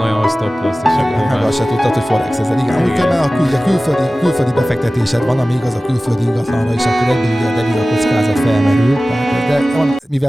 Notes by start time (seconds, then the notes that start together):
Already playing: E2 B2 E3 B3 D#4 E4 B4 G#5 C#6
0.03 D#4
0.24 E4 B5
0.44 B3
0.64 E4
0.85 E2 C#4 F#4 A4 A5
1.04 F#4
1.18 C#4
1.25 C#4
1.46 C#3
1.68 F#4
1.79 G#5
1.90 E4
2.09 D#4 F#4 F#5
2.29 C#4
2.42 C#4
2.51 F#4
2.69 E2 B3 B4
2.90 F#4
3.01 C#5
3.11 C#4
3.31 B2 C#4 D#5
3.52 F#4
3.64 G#4
3.72 E4
3.92 F#4 C#5
4.13 C#4
4.25 B4
4.34 F#4
4.55 E2 D4 G4 B4 D5
4.78 G4
5.01 D4
5.20 E3 C5
5.41 G4
5.62 F#4
5.84 G4
6.06 D4
6.27 G4
6.48 E2 B3 G#4 G#5
6.78 B3 F#4
7.10 E4 B4
7.43 B3
7.71 A3 D#4
8.05 B3
8.35 E2 C#4 A4 F#5
8.65 C#4
8.96 B3 A4
9.27 C#4
9.58 B3 C#4
9.89 C#4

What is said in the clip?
olyan, hogy stop loss, és Meg, akkor meg már... azt se tudtad, hogy forex ezzel. Igen. Amúgy Igen. különben, ha kül- külföldi, külföldi befektetésed van, ami igaz a külföldi ingatlanra is, akkor egyből ugye a devizakockázat felmerül. Tehát ez, de mivel